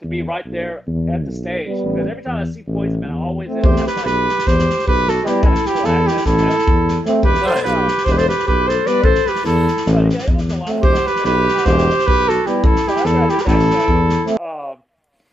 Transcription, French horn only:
\new Staff \with { instrumentName = "French horn" } { \time 9/8 \key e \minor \tempo 4. = 100 r1 b8~ | b8 r2. r8 c'8~ | c'8 r2. r8 b8~ | b8 r2. r8 c'8~ |
c'8 r2. r8 b8~ | b8 r2. r8 c'8~ | c'8 r2. r8 b8~ | b8 r2. r8 c'8 | }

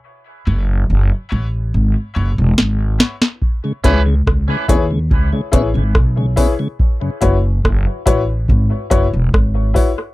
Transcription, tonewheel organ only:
<<
  \new Staff \with { instrumentName = "Tonewheel organ" } { \time 4/4 \key fis \dorian \tempo 4 = 71 r1 | r8 <b cis' e'>8 r8 <b cis' e'>8 r8 <b cis' e'>8 r8 <b cis' e'>8 | r1 | }
  \new Staff \with { instrumentName = "Tonewheel organ" } { \clef bass \time 4/4 \key fis \dorian r1 | r16 <cis gis>16 r16 <cis gis>16 r16 <cis gis>16 r16 <cis gis>16 r16 <cis gis>16 r16 <cis gis>16 r16 <cis gis>16 r16 <cis gis>16 | r16 <fis, cis>16 r2. r8 | }
>>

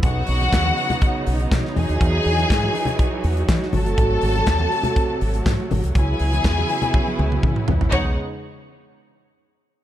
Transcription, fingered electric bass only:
\new Staff \with { instrumentName = "Fingered electric bass" } { \clef bass \time 4/4 \key b \major \tempo 4 = 122 b,,8 b,,8 dis,8 r4 b,,8 b,16 r16 e,16 dis,16 | e,8 e,8 gis,8 r4 e,8 e16 r16 gis,,16 fis,,16 | gis,,8 gis,,8 dis,8 r4 gis,,8 gis,16 r16 gis,,16 bis,,16 | cis,8 cis,8 e,8 r4 cis,8 cis16 r16 cis,16 ais,,16 |
b,,8 r2. r8 | }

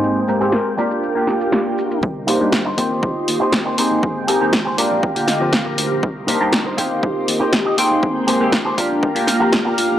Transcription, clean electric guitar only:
\new Staff \with { instrumentName = "Clean electric guitar" } { \time 4/4 \key c \minor \tempo 4 = 120 << { r1 | r1 | r4. bes''8 g''8 ees''8 f''8 c''8 | r1 |
r1 | } \\ { <g' aes' c''>16 r8 <g' aes' c''>8 r16 <bes f' g' bes'>8. r4. r16 | r8 <ees' bes' c''>8 r16 <ees' bes' c''>16 <ees' g' c''>4 r16 <ees' g' c''>16 r16 <ees' g' c''>16 <g' aes' c''>8~ | <g' aes' c''>16 r16 <g' aes' bes'>8 r16 <g' aes' c''>16 <f' g' bes'>4 r16 <f' g' c''>16 r16 <f' g' bes'>8. | r8 <ees' bes' c''>8 r16 <ees' bes' c''>16 <ees' g' c''>4 r16 <ees' g' c''>16 r16 <ees' g' ees''>16 <g' aes' c''>8~ |
<g' aes' c''>16 r16 <g' aes' c''>8 r16 <g' aes' c''>16 <f' g' bes'>4 r16 <f' g' bes'>16 r16 <f' g' bes'>8. | } >> }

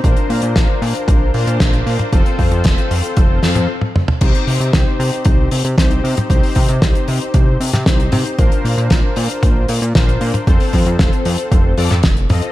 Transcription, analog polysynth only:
\new Staff \with { instrumentName = "Analog polysynth" } { \time 4/4 \key c \dorian \tempo 4 = 115 <d' f' bes' c''>2~ <d' f' bes' c''>8 <d' f' bes' c''>4. | <c' f' a' c''>2~ <c' f' a' c''>8 <c' f' a' c''>8 r4 | <c' ees' g' c''>2~ <c' ees' g' c''>8 r8 <c' ees' g' c''>4 | <c' ees' g' c''>2~ <c' ees' g' c''>8 r8 <c' ees' g' c''>4 |
<d' f' bes' c''>2~ <d' f' bes' c''>8 r8 <d' f' bes' c''>4 | <c' f' a' c''>2~ <c' f' a' c''>8 <c' f' a' d''>8 r8 <c' f' a' ees''>8 | }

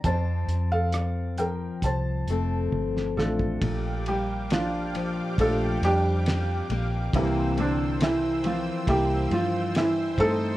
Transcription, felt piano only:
\new Staff \with { instrumentName = "Felt piano" } { \time 4/4 \key bes \major \tempo 4 = 68 <c'' a''>8. <a' f''>8. <bes' g''>8 <c'' a''>4. <a d' f' a'>8~ | <a d' f' a'>8 <g g'>8 <f d' f'>4 <a d' f' a'>8 <g d' g'>4. | <e g bes e'>8 <d d'>8 <e e'>8 <f f'>8 <g bes e' g'>8 <f f'>8 <e e'>8 <a c' ees' a'>8 | }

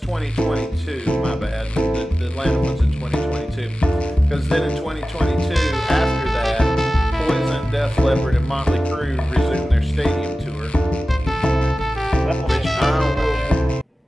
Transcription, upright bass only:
\new Staff \with { instrumentName = "Upright bass" } { \clef bass \time 4/4 \key a \minor \tempo 4 = 174 a,,2 e,4 c,4 | a,,2 e,4 c,4 | d,2 a,,4 f,4 | d,2 a,,4 f,4 |
a,,4 c,4 a,,4 c,4 | a,,4 c,4 a,,4 c,4 | d,4 f,4 d,4 f,4 | d,4 f,4 d,4 f,4 |
a,,4 c,4 a,,4 c,4 | a,,4 c,4 a,,4 c,4 | }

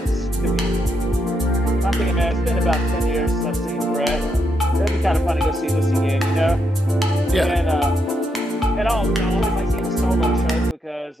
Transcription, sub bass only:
\new Staff \with { instrumentName = "Sub bass" } { \clef bass \time 4/4 \key g \dorian \tempo 4 = 112 g,,2 r8 c,4.~ | c,4. g,,8 r4. d,,8 | d,2 r8 g,4.~ | g,4. d,8 e,8 f,8 r4 |
g,,2 r8 c,4. | }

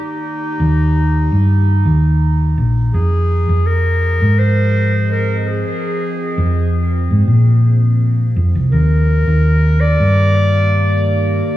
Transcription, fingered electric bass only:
\new Staff \with { instrumentName = "Fingered electric bass" } { \clef bass \time 4/4 \key f \dorian \tempo 4 = 83 r8. ees,4 g,8. ees,4 bes,,8 | f,8. f,4 aes,2 r16 | r8. f,4 aes,16 bes,4. f,16 c,16 | ees,8. ees,4 g,2 r16 | }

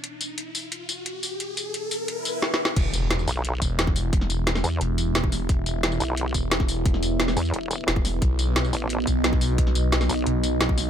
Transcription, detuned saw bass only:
\new Staff \with { instrumentName = "Detuned saw bass" } { \clef bass \time 4/4 \key e \minor \tempo 4 = 176 r1 | r1 | e,,4. r4 e,,4. | e,,4. r8 e,,2 |
e,,4. r4 e,,4. | e,,4. r4. e,,4 | b,,4. r4 b,,4. | b,,4. r8 b,,2 | }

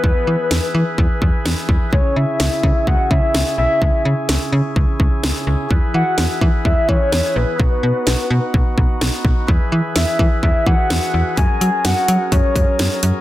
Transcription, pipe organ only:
\new Staff \with { instrumentName = "Pipe organ" } { \time 4/4 \key e \lydian \tempo 4 = 127 << { <e e' b'>1 | <cis cis'>1~ | <cis cis'>1 | <e b'>1 |
<b fis'>1 | <e e' b'>1 | <fis cis' ais'>1 | } \\ { gis'1~ | gis'1~ | gis'1~ | gis'1 |
dis'1 | gis'1~ | gis'1 | } >> }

